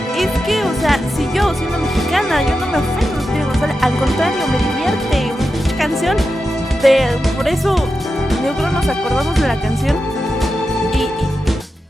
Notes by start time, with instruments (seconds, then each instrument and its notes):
Already playing: grand piano C3 A3 B3 G4, string section C4 A4 B4 E5 G5 B5
0.09 open hi-hat
0.23 fingered electric bass A1, closed hi-hat, low conga
0.35 kick, closed hi-hat, muted conga, low conga
0.50 fingered electric bass A2, closed hi-hat
0.62 grand piano C3 A3 B3 G4, open hi-hat, muted conga, low conga
0.76 fingered electric bass A1, closed hi-hat
0.89 kick, snare, clap, high conga
1.02 fingered electric bass C2, closed hi-hat
1.14 fingered electric bass E1, grand piano E3 G3 D4 F#4, string section D4 G#4 B4 D5 E5 F#5 D6, open hi-hat, high conga
1.22 grand piano G#3
1.30 fingered electric bass F#1, closed hi-hat
1.42 fingered electric bass E1, kick, closed hi-hat
1.56 closed hi-hat
1.69 fingered electric bass E1, open hi-hat
1.82 grand piano E3 G#3 D4 F#4, closed hi-hat
1.95 fingered electric bass E2, kick, snare, clap, high conga
2.10 closed hi-hat
2.21 open hi-hat
2.35 fingered electric bass E1, closed hi-hat
2.47 fingered electric bass E2, kick, closed hi-hat, muted conga
2.63 closed hi-hat
2.74 fingered electric bass E1, grand piano E3 G3 D4 F#4, open hi-hat, muted conga, low conga
2.81 grand piano G#3
2.88 closed hi-hat
3.01 kick, snare, clap, high conga
3.14 fingered electric bass G#1, closed hi-hat
3.26 fingered electric bass G1, grand piano G3 A3 B3 G4, string section D4 A4 B4 G5 B5, open hi-hat, high conga
3.42 fingered electric bass F#1, closed hi-hat
3.54 fingered electric bass G1, kick, closed hi-hat, muted conga
3.68 closed hi-hat
3.81 fingered electric bass G1, open hi-hat
3.93 grand piano G3 A3 B3 F#4, closed hi-hat
4.01 grand piano G4
4.07 fingered electric bass G2, kick, snare, clap, high conga
4.22 closed hi-hat
4.33 open hi-hat
4.47 fingered electric bass G1, closed hi-hat, low conga
4.59 fingered electric bass G2, kick, snare, muted conga, low conga
4.85 fingered electric bass G2, grand piano G3 A3 B3 G4, snare, muted conga, low conga
5.01 fingered electric bass A2, snare
5.13 fingered electric bass D2, kick, snare, high conga
5.39 fingered electric bass F#1, snare, high conga
5.53 fingered electric bass G1, snare
5.65 fingered electric bass A1, grand piano E3 A3 C4 G4, string section E3 A3 C4 E4 G4 E5, kick, crash, muted conga
5.92 grand piano E3 A3 C4 G4, open hi-hat
6.05 fingered electric bass A1, grand piano E3 A3 C4 G4, closed hi-hat
6.18 kick, snare, clap, closed hi-hat, high conga
6.44 fingered electric bass A1, open hi-hat
6.58 closed hi-hat, low conga
6.71 kick, closed hi-hat, muted conga
6.97 fingered electric bass G1, open hi-hat, muted conga, low conga
7.11 closed hi-hat
7.24 fingered electric bass A1, kick, snare, clap, closed hi-hat, high conga
7.50 fingered electric bass F#1, open hi-hat, high conga
7.64 closed hi-hat
7.76 fingered electric bass E1, grand piano E3 G3 D4 F#4, string section G3 D4 G4 G5, kick, closed hi-hat, muted conga
8.04 grand piano E3 G3 D4 E4, open hi-hat
8.17 fingered electric bass E1, grand piano E3 G3 D4 G4, closed hi-hat
8.30 kick, snare, clap, closed hi-hat, high conga
8.56 fingered electric bass G1, open hi-hat
8.70 closed hi-hat, low conga
8.82 kick, closed hi-hat, muted conga, low conga
9.09 fingered electric bass E1, open hi-hat, muted conga, low conga
9.22 closed hi-hat
9.36 fingered electric bass G1, kick, snare, clap, closed hi-hat, high conga
9.62 fingered electric bass G1, open hi-hat, high conga
9.76 closed hi-hat
9.88 fingered electric bass A1, grand piano E3 A3 C4 G4, string section A3 C4 G4 A4 A5, kick, closed hi-hat, muted conga
10.15 grand piano E3 A3 C4 G4, open hi-hat
10.29 fingered electric bass A1, grand piano E3 A3 B3 G4, closed hi-hat
10.37 grand piano C4
10.42 kick, snare, clap, closed hi-hat, high conga
10.68 fingered electric bass A1, open hi-hat
10.82 closed hi-hat, low conga
10.94 kick, closed hi-hat, muted conga
11.21 fingered electric bass G1, open hi-hat, muted conga, low conga
11.34 closed hi-hat
11.47 fingered electric bass A1, kick, snare, clap, closed hi-hat, high conga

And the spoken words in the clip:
Es que, o sea, si yo siendo mexicana, yo no me ofendo Espíritu González, al contrario, me divierte, mi pinche canción de por eso yo creo nos acordamos de la canción y, y